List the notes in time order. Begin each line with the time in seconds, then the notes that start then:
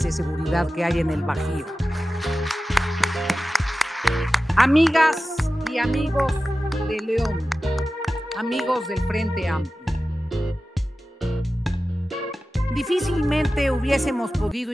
0.00 D#2 G4, kick, closed hi-hat
0.23 closed hi-hat
0.45 C#2 D#4 G4 A#4 D#5, closed hi-hat
0.69 closed hi-hat
0.90 D#2 F4, kick, cross-stick, closed hi-hat
1.15 G2
1.35 D#2 G4 A#4 D#5, closed hi-hat
1.59 closed hi-hat
1.79 F2 G#4, kick, closed hi-hat
2.02 closed hi-hat
2.24 D#2 G#4 C5 F5, closed hi-hat
2.48 closed hi-hat
2.70 F2, kick, snare, closed hi-hat
3.00 snare
3.15 G#4 C5 F5, open hi-hat
3.30 snare
3.60 kick, closed hi-hat
3.82 closed hi-hat
4.04 A#1 F4 A#4 C#5, closed hi-hat
4.28 closed hi-hat
4.49 F2, kick, cross-stick, closed hi-hat
4.94 F4 A#4 C#5, closed hi-hat
5.17 cross-stick, closed hi-hat
5.38 G#1 D#4, kick, closed hi-hat
5.61 closed hi-hat
5.83 G#1 D#4 G#4 C5, closed hi-hat
6.06 A#1 G4, closed hi-hat
6.29 C2, kick, cross-stick, closed hi-hat
6.72 D#4 G#4 C5, closed hi-hat
7.18 D#2 A#4, kick, closed hi-hat
7.40 closed hi-hat
7.62 C#2 G4 A#4 D#5, closed hi-hat
7.86 closed hi-hat
8.08 kick, cross-stick, closed hi-hat
8.52 G4 A#4 D#5, closed hi-hat
8.75 cross-stick, closed hi-hat
8.96 F2, kick, closed hi-hat
9.20 closed hi-hat
9.41 F2 F4 G#4 C5, closed hi-hat
9.65 closed hi-hat
9.87 D#2, kick, cross-stick, closed hi-hat
10.31 G#1 F4 G#4 C5, closed hi-hat
10.77 kick, closed hi-hat
10.99 closed hi-hat
11.21 A#1 F4 A#4 C#5, closed hi-hat
11.45 closed hi-hat
11.66 F2, kick, cross-stick, closed hi-hat
12.10 F4 A#4 C#5, closed hi-hat
12.34 cross-stick, closed hi-hat
12.54 G#1 C5, kick, closed hi-hat
12.77 closed hi-hat
12.87 G4
13.00 G#1 D#4 G#4 C5, closed hi-hat
13.18 G#4
13.23 A#1, closed hi-hat
13.45 C2, kick, cross-stick, closed hi-hat
13.90 D#4 F4 G#4 C5, closed hi-hat
14.34 D#2 D#4, kick, closed hi-hat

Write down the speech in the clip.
de seguridad que hay en el Bajío. Amigas y amigos de León, amigos del Frente Amplio, difícilmente hubiésemos podido